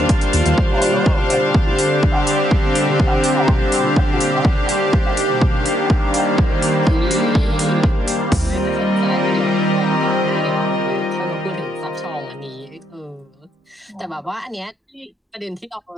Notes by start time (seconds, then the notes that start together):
Already playing: D#3 G3 A#3 D4 F4 G4 C5 F5
0.09 kick, closed hi-hat
0.21 closed hi-hat
0.33 D#2, open hi-hat
0.46 D#2, closed hi-hat
0.58 D3 C4 G4, kick
0.82 open hi-hat
1.06 kick
1.30 open hi-hat
1.54 kick
1.79 open hi-hat
2.03 kick
2.27 open hi-hat
2.51 kick
2.75 open hi-hat
3.00 kick
3.24 open hi-hat
3.48 kick
3.72 open hi-hat
3.96 kick
4.21 open hi-hat
4.45 D#3 G3 A#3, kick
4.69 open hi-hat
4.93 kick
5.17 open hi-hat
5.41 kick
5.66 open hi-hat
5.90 kick
6.14 open hi-hat
6.38 kick
6.62 open hi-hat
6.87 kick
7.11 open hi-hat
7.35 kick
7.59 open hi-hat
7.83 kick
8.08 open hi-hat
8.32 D#3 G3 C4 G4, kick, floor tom, open hi-hat
8.39 F4
8.46 A#4
8.53 D#5